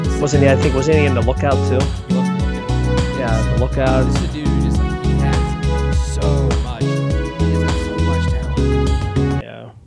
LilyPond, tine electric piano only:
\new Staff \with { instrumentName = "Tine electric piano" } { \time 4/4 \key fis \dorian \tempo 4 = 102 <fis a cis' fis' a'>8 <fis a cis' fis' a'>4 r4 <fis a cis' fis' gis'>8 r8 <fis a cis' fis' a'>8 | <fis b cis' dis' fis'>8 <fis b cis' dis' fis'>4 r4 <fis b cis' dis' gis'>8 r8 <e gis cis' e' gis'>8~ | <e gis cis' e' gis'>8 <e gis cis' e' gis'>4 r4 <e gis cis' e' gis'>8 r8 <e gis cis' e' gis'>8 | <gis b dis' e' gis'>8 <gis b dis' e' gis'>4 r4 <gis b cis' fis' gis'>8 r8 <gis b cis' fis' gis'>8 | }